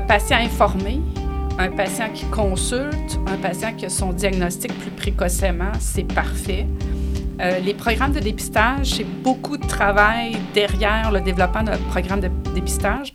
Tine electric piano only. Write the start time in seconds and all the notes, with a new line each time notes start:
Already playing: D3 G3 B3 D4 G4
0.30 D3 G3 B3 D4 G4
0.81 B2 G3 B3 D4 G4
1.15 D#3 G3 C4 D4 G4
2.22 D#3 G3 C4 D4 G4
3.13 D#3 G3 C4 G4 D5
3.99 D3 G3 B3 D4 G4
5.95 D3 G3 B3 D4 G4
6.45 B2 G3 B3 D4 G4
6.80 D#3 G3 C4 D4 G4
7.86 D#3 G3 C4 D4 G4
8.77 D#3 G3 C4 D4 G4
9.63 D3 G3 B3 D4 G4
11.60 D3 G3 B3 D4 G4
12.10 B2 G3 B3 D4 G4
12.45 D#3 G3 C4 D4 G4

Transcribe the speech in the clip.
patient informé, un patient qui consulte, un patient qui a son diagnostic plus précocement, c'est parfait. Euh, les programmes de dépistage, c'est beaucoup de travail derrière le développement d'un programme de dépistage